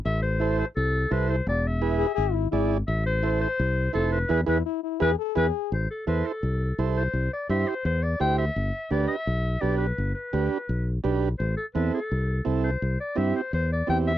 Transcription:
X:1
M:4/4
L:1/16
Q:1/4=169
K:Am
V:1 name="Clarinet"
e2 c4 c2 A4 B2 c2 | d2 e8 z6 | e2 c4 c6 A2 B2 | B2 B2 z4 B2 z2 B2 z2 |
c2 A2 B2 A6 z2 c2- | c2 d2 e2 c2 c2 d2 g2 e2- | e4 d2 e6 d2 B2- | B2 B8- B z4 z |
c2 A2 B2 A6 z2 c2- | c2 d2 e2 c2 c2 d2 g2 e2 |]
V:2 name="Transistor combo organ"
z4 [EAc]2 z6 [EAc]2 z2 | z4 [E^GB]2 z6 [EGd]2 z2 | z4 [EAc]2 z6 [EAc]2 z2 | [E^GB]2 [EGB]2 z4 [EGB]2 z2 [EGB]2 z2 |
z4 [EAc]2 z6 [EAc]2 z2 | z4 [EGc]2 z6 [EGc]2 z2 | z4 [DGB]2 z6 [DGB]2 z2 | z4 [DGB]2 z6 [DGB]2 z2 |
z4 [CEA]2 z6 [CEA]2 z2 | z4 [CEG]2 z6 [CEG]2 z2 |]
V:3 name="Trombone"
z16 | z6 ^G2 G2 E2 E3 z | z16 | z2 E2 E2 E2 ^G2 A2 G4 |
z16 | z16 | z16 | z16 |
z16 | z16 |]
V:4 name="Fingered electric bass" clef=bass
A,,,8 C,,4 C,,4 | E,,,8 ^G,,,4 G,,,4 | A,,,8 C,,4 F,,,4 | E,,2 E,,2 z4 E,,2 z2 E,,2 z2 |
A,,,2 z2 E,,2 z2 C,,4 C,,4 | C,,2 z2 G,,2 z2 E,,4 D,,4 | G,,,2 z2 D,,2 z2 B,,,4 B,,,4 | G,,,2 z2 D,,2 z2 B,,,4 B,,,4 |
A,,,2 z2 E,,2 z2 C,,4 C,,4 | C,,2 z2 G,,2 z2 E,,4 E,,4 |]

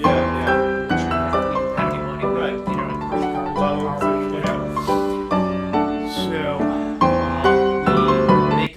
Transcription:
X:1
M:4/4
L:1/16
Q:1/4=138
K:G
V:1 name="Grand piano"
[cgc']4 [ge'g']4 [ff']2 [ee']2 [dd']2 [cc']2 | [ebe']4 [dbd']4 b c' b a g f g a | [Bgb]4 [ebe']4 [dbd']3 c' [Bgb]4 | [dad']4 [Afa]8- [Afa]2 z2 |
[cgc']4 [fc'f']4 e' d' [cc']2 [Bb]2 [Aa]2 |]
V:2 name="Grand piano"
E,,4 [G,CG]4 E,,4 [G,CG]4 | D,,4 [G,B,G]4 D,,4 [F,DA]4 | G,,4 [G,DG]4 D,,4 [G,DG]4 | F,,4 [A,D]4 F,,4 [A,D]4 |
E,,4 [G,CG]4 [D,,G,B,G]4 [D,,A,DF]4 |]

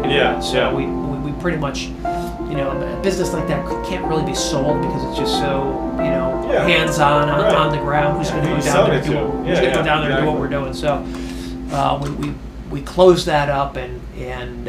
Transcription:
X:1
M:3/4
L:1/16
Q:1/4=89
K:F
V:1 name="Grand piano"
G4 F4 z4 | f3 _d c3 B d2 B2 | G2 c2 B3 A G4 | e3 d c3 B d2 B2 |
G2 c2 B3 A G4 | [F,,C,A,CF]12- | [F,,C,A,CF]12 |]
V:2 name="Grand piano"
[F,CF]4 C,4 F,,4 | F, B, F _D F, B, F D F, B, F D | F, G, E C F, G, E C F, G, E C | F, B, F D F, B, F D F, B, F D |
F, G, E C F, G, E C F, G, E C | z12 | z12 |]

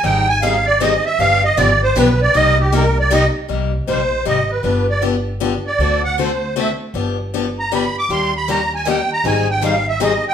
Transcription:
X:1
M:3/4
L:1/16
Q:"Swing" 1/4=156
K:Cm
V:1 name="Accordion"
g2 a2 f2 d2 e2 =e2 | f2 e2 d2 c2 =B2 d2 | e2 G2 B2 d2 e2 z2 | z4 c4 e2 =B2- |
=B2 d2 z6 d2- | d2 ^f2 c4 =e2 z2 | z6 b2 =b2 d'2 | c'2 =b2 _b2 a2 g2 b2 |
a2 g2 f2 =e2 _e2 g2 |]
V:2 name="Steel-string acoustic guitar"
[E,G,CEA]2 z2 [E,G,CEA] z3 [E,G,CEA] z3 | [D,F,=B,DG]2 z2 [D,F,B,DG] z3 [D,F,B,DG] z3 | [C,G,B,EG]2 z2 [C,G,B,EG] z3 [C,G,B,EG] z3 | [C,G,B,EG]2 z2 [C,G,B,EG] z3 [C,G,B,EG] z3 |
[D,F,=B,DG]2 z2 [D,F,B,DG] z3 [D,F,B,DG] z3 | [D,=A,C^F=A]2 z2 [D,A,CFA] z3 [D,A,CFA] z3 | [D,F,=B,DG]2 z2 [D,F,B,DG] z3 [D,F,B,DG] z3 | [E,G,B,DG]2 z2 [E,G,B,DG] z3 [E,G,B,DG] z3 |
[E,G,CEA]2 z2 [E,G,CEA] z3 [E,G,CEA] z3 |]
V:3 name="Steel-string acoustic guitar"
[E,G,CEA]2 z2 [E,G,CEA] z3 [E,G,CEA] z3 | [D,F,=B,DG]2 z2 [D,F,B,DG] z3 [D,F,B,DG] z3 | [C,G,B,EG]2 z2 [C,G,B,EG] z3 [C,G,B,EG] z3 | z12 |
z12 | z12 | z12 | [E,G,B,DG]2 z2 [E,G,B,DG] z3 [E,G,B,DG] z3 |
[E,G,CEA]2 z2 [E,G,CEA] z3 [E,G,CEA] z3 |]
V:4 name="Upright bass" clef=bass
A,,,12 | G,,,4 A,,,4 =B,,,4 | C,,12 | C,,4 B,,,4 A,,,4 |
G,,,12 | D,,12 | G,,,12 | E,,12 |
A,,,12 |]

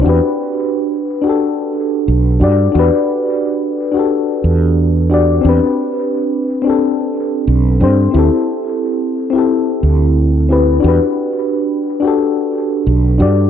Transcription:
X:1
M:4/4
L:1/16
Q:"Swing 16ths" 1/4=89
K:Em
V:1 name="FM electric piano"
[DFGB]6- [DFGB] [DFGA]4- [DFGA] z2 [DFGd]2 | [DFGB]6- [DFGB] [DFGA]4- [DFGA] z2 [DFGd]2 | [CDGB]6- [CDGB] [CDGA]4- [CDGA] z2 [CDGc]2 | [CEGA]6- [CEGA] [CEGA]4- [CEGA] z2 [CEGB]2 |
[DFGB]6- [DFGB] [DFGA]4- [DFGA] z2 [DFGd]2 |]
V:2 name="Fretless electric bass" clef=bass
E,,2 z8 z2 B,,,2 G,,2 | E,,2 z8 E,,6 | E,,2 z8 z2 B,,,2 G,,2 | D,,2 z8 D,,6 |
E,,2 z8 z2 B,,,2 G,,2 |]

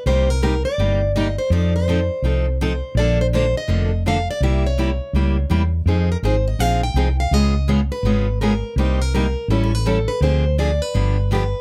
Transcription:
X:1
M:4/4
L:1/16
Q:"Swing" 1/4=165
K:Cm
V:1 name="Steel-string acoustic guitar"
c2 B2 B2 d6 e2 c2 | d2 c8- c2 c4 | d2 c2 c2 e6 f2 d2 | =e2 _d12 z2 |
z2 B2 c2 e2 f2 g4 f2 | e4 z2 _c6 B4 | c2 B2 B4 (3=A2 ^c2 =B2 A2 B2 | c4 d2 =B6 B4 |]
V:2 name="Steel-string acoustic guitar"
[C,G,B,EG]2 z2 [C,G,B,EG] z3 [C,G,B,EG]2 z2 [C,G,B,EG] z3 | [F,CE=A]2 z2 [F,CEA] z3 [F,CEA]2 z2 [F,CEA] z3 | [D,F,B,D=A]2 z2 [D,F,B,DA] z3 [D,F,B,DA]2 z2 [D,F,B,DA] z3 | [C,G,B,=EG]2 z2 [C,G,B,EG] z3 [C,G,B,EG]2 z2 [C,G,B,EG] z3 |
[F,CEA]2 z2 [F,CEA] z3 [F,CEA]2 z2 [F,CEA] z3 | [_D,A,_CFA]2 z2 [D,A,CFA] z3 [D,A,CFA]2 z2 [D,A,CFA] z3 | [C,G,B,EG]2 z2 [C,G,B,EG] z3 [=E,G,^C=E=A]2 z2 [E,G,CEA] z3 | [D,F,CDA]2 z2 [D,F,CDA] z3 [D,F,=B,DG]2 z2 [D,F,B,DG] z3 |]
V:3 name="Fretless electric bass" clef=bass
C,,8 G,,,8 | F,,8 C,,8 | B,,,8 F,,,8 | C,,8 _D,,4 =E,,4 |
F,,4 A,,,4 B,,,4 C,,4 | _D,,8 A,,,8 | C,,8 =A,,,8 | D,,8 G,,,8 |]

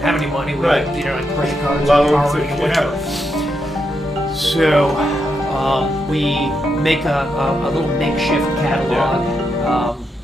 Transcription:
X:1
M:3/4
L:1/16
Q:1/4=109
K:Eblyd
V:1 name="Grand piano"
e c e z A d f z G d f d | e c e z A d f z G d f d | e c e g B d g z G d g d | e c e g B d g z G d g d |
e c e f B d f d G d f d | e c e f B d f d G d f d |]
V:2 name="Clarinet"
A12- | A8- A3 z | G12- | G8- G3 z |
B12- | B8- B3 z |]
V:3 name="String section"
[FA]12- | [FA]8- [FA]3 z | [DG]12- | [DG]8- [DG]3 z |
[CB]12- | [CB]8- [CB]3 z |]
V:4 name="Marimba"
D z4 z F z G z D z | D z4 z F z G z D z | D z4 z G z B z D z | D z4 z G z B z D z |
D z B z3 F z G z D z | D z B z3 F z G z D z |]
V:5 name="Harp" clef=bass
[F,G,A,C] E, D, F,6 G, A, E,- | E, E, D, F,6 G, A, E, | z E, D, G, C2 G,3 B, C E,- | E, E, D, G, C2 G,3 B, C E, |
z E, D, F, B,2 F, G,2 G, B, E,- | E, E, D, F, B,2 F, G,2 G, B, E, |]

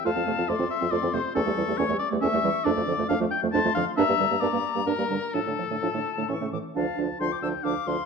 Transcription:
X:1
M:3/4
L:1/16
Q:1/4=136
K:F
V:1 name="Flute"
a4 c'8 | [K:Dm] ^c'8 c'4 | d'6 z2 c'4 | b12 |
a4 a4 ^c'2 d'2 | f4 c' d' e'2 d'2 c'2 |]
V:2 name="Oboe"
f4 d2 e2 d2 c2 | [K:Dm] A4 ^c2 d2 e4 | d4 f2 g2 a2 f2 | e4 d4 B4 |
A8- A2 z2 | a4 g4 f4 |]
V:3 name="Clarinet"
F C A, C F C z C F C A, z | [K:Dm] ^C A, G, A, C A, z A, C A, G, z | D A, F, A, D A, z A, D A, F, z | D B, G, B, D B, z B, D B, G, z |
D A, F, A, D A, z A, ^C A, E, z | D2 D2 D2 D2 D2 D2 |]
V:4 name="French horn" clef=bass
A, F, C, F, A, F, z F, A, F, C, z | [K:Dm] A, G, E, G, A, G, z G, A, G, E, z | A, F, D, F, A, F, z F, A, F, D, z | B, G, D, G, B, G, z G, B, G, D, z |
F, D, A,, D, F, D, z D, E, ^C, A,, z | F,2 F,2 F,2 F,2 F,2 F,2 |]
V:5 name="Bassoon" clef=bass
F,, F,, F,, F,, F,, F,, z F,, F,, F,, F,, z | [K:Dm] E,, E,, E,, E,, E,, E,, z E,, E,, E,, E,, z | F,, F,, F,, F,, F,, F,, z F,, F,, F,, F,, z | G,, G,, G,, G,, G,, G,, z G,, G,, G,, G,, z |
A,, A,, A,, A,, A,, A,, z A,, A,, A,, A,, z | D,,2 D,,2 D,,2 D,,2 D,,2 D,,2 |]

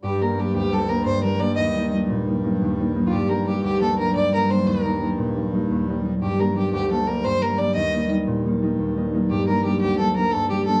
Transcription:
X:1
M:9/8
L:1/16
Q:3/8=117
K:Gm
V:1 name="Fiddle"
G2 B2 G2 G2 A2 B2 c2 B2 d2 | e4- e/2 z12 z F/2 | G2 B2 G2 G2 A2 B2 d2 B2 c2 | B4- B/2 z12 z3/2 |
G2 B2 G2 G2 A2 B2 c2 B2 d2 | e4- e/2 z12 z3/2 | G2 B2 G2 G2 A2 B2 A2 G2 A2 |]
V:2 name="Harp"
G,,2 [G,B,D]2 [G,B,D]2 D,,2 [G,B,D]2 [G,B,D]2 G,,2 [G,B,D]2 [G,B,D]2 | E,,2 [G,B,E]2 [G,B,E]2 B,,2 [G,B,E]2 [G,B,E]2 E,,2 [G,B,E]2 [G,B,E]2 | G,,2 [G,B,D]2 [G,B,D]2 D,,2 [G,B,D]2 [G,B,D]2 G,,2 [G,B,D]2 [G,B,D]2 | E,,2 [G,B,E]2 [G,B,E]2 B,,2 [G,B,E]2 [G,B,E]2 E,,2 [G,B,E]2 [G,B,E]2 |
G,,2 [G,B,D]2 [G,B,D]2 D,,2 [G,B,D]2 [G,B,D]2 G,,2 [G,B,D]2 [G,B,D]2 | E,,2 [G,B,E]2 [G,B,E]2 B,,2 [G,B,E]2 [G,B,E]2 E,,2 [G,B,E]2 [G,B,E]2 | G,,2 [G,B,D]2 [G,B,D]2 D,,2 [G,B,D]2 [G,B,D]2 G,,2 [G,B,D]2 [G,B,D]2 |]
V:3 name="Accordion" clef=bass
[G,,G,]16- [G,,G,]2- | [G,,G,]16- [G,,G,]2- | [G,,G,]16- [G,,G,]2- | [G,,G,]16- [G,,G,]2 |
[G,,G,]16- [G,,G,]2- | [G,,G,]16- [G,,G,]2- | [G,,G,]16- [G,,G,]2 |]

